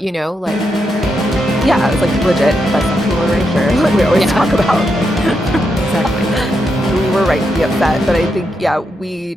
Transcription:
0.46 snare
0.59 snare
0.74 snare
0.88 snare
1.03 C2 C3 G3 C4, kick, crash
1.18 C2, snare
1.31 C2 C3 C4, kick, crash
1.35 G3 C4 C5
1.48 C2, snare
1.57 A#3 A#4
1.61 C2 C3 G3 C4 C5, kick, crash
1.77 C2, snare
1.84 D4 D5
1.92 C2 C3 G3 C4, kick, crash
2.07 snare
2.14 E4 E5, kick
2.21 C2 C3 G3 C4, kick, crash
2.36 snare
2.44 G4 G5
2.50 C2 C3 G3 C4, kick, crash
2.64 C2 E4 E5, snare
2.80 C2 C3 G3 C4, kick, crash
2.97 snare
3.10 C2 C3 G3 C4, kick, crash
3.26 E2, snare
3.33 kick
3.40 F1 F2 C3 F3, kick, crash
3.54 F1, snare
3.69 F1 F2 C3 F3 C4 C5, kick, crash
3.84 F1, snare
3.90 A#3 A#4
3.98 F1 F2 C3 F3 C4 C5, kick, crash
4.14 F1, snare
4.18 D4 D5
4.28 A1 F2 C3 F3, kick, crash
4.42 A#1, snare
4.49 E4 E5, kick
4.56 A#1 A#2 F3, kick, crash
4.60 A#2 F3 A#3
4.73 snare
4.78 F5
4.82 F4
4.87 A#1 A#2 F3 A#3, kick, crash
5.01 A#1 D4 D5, snare
5.17 A#1 A#2 F3 A#3, kick, snare
5.46 A#1 A#2 F3 A#3, kick, mid tom
5.62 B1, floor tom
5.76 C2 C3 G3 C4, kick, crash
5.93 C2, snare
6.05 C2 C3 G3 C4, kick, open hi-hat
6.22 snare
6.37 C2 C3 G3 C4, kick, open hi-hat
6.51 C2, snare
6.66 C2 C3 G3 C4, kick, open hi-hat
6.81 C2, snare
6.89 kick
6.95 C2 C3 G3 C4, kick, open hi-hat
7.11 C2, snare
7.25 C2 C3 G3 C4, kick, open hi-hat
7.41 snare
7.55 C2 C3 G3 C4, kick, open hi-hat
7.70 C2, snare
7.84 C2 C3 G3 C4, kick, open hi-hat
8.00 C2, snare
8.08 kick
8.14 C2 C3 G3 C4, kick, crash

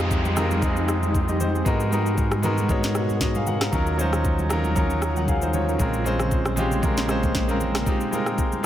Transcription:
Already playing: F2 F3 G#3 C4 D#4 F4 G4, downlifter
0.11 kick, shaker
0.25 high conga, shaker
0.35 G#3 C4 D#4 F4 A#4, cross-stick, low conga, shaker
0.51 high conga, shaker
0.61 G#3 C4 D#4 F4 G#4, kick, low conga, shaker
0.77 shaker
0.88 cross-stick, shaker
1.03 high conga, shaker
1.15 kick, shaker
1.28 G4 D#5, high conga, shaker
1.40 D#4 C5, high conga, low conga, shaker
1.55 C4 G#4, shaker
1.65 G#2 B2 G#3 B3 D#4 F#4 A#4, kick, shaker
1.80 shaker
1.91 G#3 B3 D#4 F#4 A#4, high conga, shaker
2.06 shaker
2.18 kick, shaker
2.32 cross-stick, high conga, shaker
2.42 G#3 B3 D#4 F#4 A#4, low conga, shaker
2.58 high conga, shaker
2.68 G#3 B3 D#4 F#4 C#5, kick, low conga, shaker
2.83 snare, shaker
2.95 cross-stick, shaker
3.09 high conga, shaker
3.21 F#4 D#5, kick, snare, shaker
3.35 G#4 F5, high conga, shaker
3.47 A#4 F#5, high conga, low conga, shaker
3.61 C#5 A#5, cross-stick, snare, shaker
3.72 D#2 C#3 D#3 F#3 C#4 D#4 F4 A#4, kick, shaker
3.87 shaker
3.98 F#3 C#4 D#4 F4 C5, high conga, shaker
4.13 cross-stick, shaker
4.25 kick, shaker
4.39 high conga, shaker
4.49 F#3 C#4 D#4 F4 A#4, cross-stick, low conga, shaker
4.64 high conga, shaker
4.75 F#3 C#4 D#4 F4 A#4, kick, low conga, shaker
4.90 shaker
5.02 cross-stick, shaker
5.16 A#4 F#5, high conga, shaker
5.28 G#4 F5, kick, shaker
5.42 D#4 C5, high conga, shaker
5.53 F4 C#5, high conga, low conga, shaker
5.69 C#4 A#4, shaker
5.78 A#1 A#2 G#3 A#3 C4 C#4 F4 A#4, kick, shaker
5.94 shaker
6.04 G#3 C4 C#4 F4 C5, high conga, shaker
6.19 cross-stick, shaker
6.31 kick, shaker
6.46 cross-stick, high conga, shaker
6.56 G#3 C4 C#4 F4 G4, low conga, shaker
6.71 high conga, shaker
6.82 G#3 C4 C#4 F4 A#4, kick, low conga, shaker
6.97 snare, shaker
7.08 G#3 C4 C#4 F4 C5, cross-stick, shaker
7.23 kick, high conga, shaker
7.35 kick, snare, shaker
7.48 G#3 C4 C#4 F4 A#4, high conga, shaker
7.61 high conga, low conga, shaker
7.75 cross-stick, snare, shaker
7.85 F3 G#3 C4 D#4 F4 G4 G5, kick, shaker
8.01 shaker
8.11 G#3 C4 D#4 F4 A#4, high conga, shaker
8.26 cross-stick, shaker
8.38 kick, shaker
8.52 high conga, shaker

